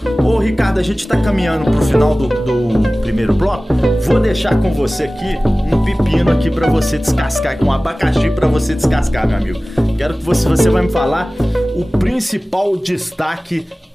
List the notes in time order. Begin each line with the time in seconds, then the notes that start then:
Already playing: B1 A3 C#4 D4 E4
0.06 B4
0.19 B1
0.59 A1
1.12 A1 A3 C#4 D4 B4 A5
1.40 B1 F#5
1.65 A1 A3 C4 G4 D5
1.69 A4
1.81 C2
1.94 A1 A4
2.31 B4
2.35 G1
2.49 B4
2.75 A1
2.85 C5
3.29 G1
3.70 B1
3.82 A1 A3 C4 G4 B4
3.86 D5
4.10 A1 C5
4.51 A1
4.91 G1 F#5
5.19 G5
5.45 G1
5.72 A1 B5
5.99 G1
6.13 B1
6.25 B1 A3 B3 D4 B4 D5
6.63 F#5
6.67 A1
6.82 D5
7.08 B1
7.18 E5
7.35 D5
7.62 F#1
8.03 B1
8.16 A1 D5
8.41 B1 A3 B3 D4 E4
8.84 B1
9.24 A1
9.78 A1
10.05 B1
10.30 A1 A3 C4 G4 B4
10.46 C2
10.59 A1 A4
10.96 G1 B4
11.40 A1
11.55 B4
11.94 G1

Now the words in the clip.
Ô Ricardo, a gente está caminhando pro final do, do primeiro bloco. Vou deixar com você aqui um pepino aqui para você descascar, um abacaxi para você descascar, meu amigo. Quero que você, você vai me falar o principal destaque